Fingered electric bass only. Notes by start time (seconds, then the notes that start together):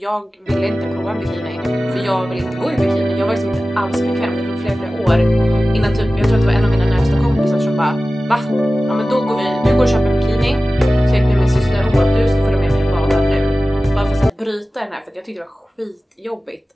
5.08 A1
5.83 G1
6.22 A1
6.99 C#2
9.65 G1
10.78 B1
11.55 F#1
11.94 G1
13.85 G#1
14.22 A1